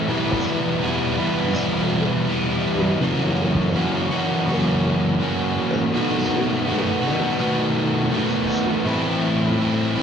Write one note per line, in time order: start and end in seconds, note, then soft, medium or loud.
0.00 0.10 E4 medium
0.08 1.18 E2 medium
0.08 1.18 B2 loud
0.08 0.81 E3 loud
0.08 0.81 G3 loud
0.08 0.82 B3 loud
0.08 0.84 E4 loud
0.81 1.20 E3 medium
0.81 1.18 G3 medium
0.81 1.17 B3 medium
0.81 1.17 E4 medium
1.18 1.55 E3 medium
1.18 1.54 G3 medium
1.18 1.55 B3 medium
1.18 1.56 E4 medium
1.53 2.64 E2 medium
1.53 2.64 B2 medium
1.53 2.27 E3 loud
1.53 2.27 G3 loud
1.53 2.28 B3 loud
1.53 2.30 E4 loud
2.28 3.01 E3 medium
2.28 2.99 G3 medium
2.28 2.99 B3 medium
2.28 3.03 E4 medium
3.00 4.10 F#2 medium
3.00 4.11 C#3 loud
3.00 3.73 E3 loud
3.00 3.74 A#3 loud
3.00 3.75 C#4 loud
3.00 3.76 F#4 loud
3.73 4.13 E3 medium
3.73 4.12 A#3 medium
3.73 4.11 C#4 medium
3.73 4.11 F#4 medium
4.11 4.47 E3 medium
4.11 4.47 A#3 medium
4.11 4.48 C#4 medium
4.11 4.48 F#4 medium
4.47 5.57 F#2 loud
4.47 5.57 C#3 loud
4.47 5.19 E3 loud
4.47 5.20 A#3 loud
4.47 5.21 C#4 loud
4.47 5.22 F#4 loud
5.20 5.94 E3 medium
5.20 5.92 A#3 medium
5.20 5.92 C#4 medium
5.20 5.92 F#4 medium
5.93 7.03 B2 loud
5.93 6.65 D#3 loud
5.93 6.67 A3 loud
5.93 6.67 B3 loud
5.93 6.68 F#4 loud
6.66 7.38 D#3 medium
6.66 7.05 A3 medium
6.66 7.03 B3 medium
6.66 7.01 F#4 medium
7.02 7.39 A3 medium
7.02 7.39 B3 medium
7.02 7.41 F#4 medium
7.38 8.49 B2 medium
7.38 8.09 D#3 loud
7.38 8.11 A3 loud
7.38 8.12 B3 medium
7.38 8.13 F#4 loud
8.11 8.83 D#3 medium
8.11 8.83 A3 medium
8.11 8.84 B3 medium
8.11 8.84 F#4 medium
8.85 9.95 A2 medium
8.85 9.57 E3 loud
8.85 9.59 A3 loud
8.85 9.59 C4 loud
8.85 9.60 E4 loud
9.58 10.02 E3 medium
9.58 9.97 A3 medium
9.58 9.96 C4 medium
9.58 9.94 E4 medium
9.95 10.02 A3 medium
9.95 10.02 C4 medium
9.95 10.02 E4 medium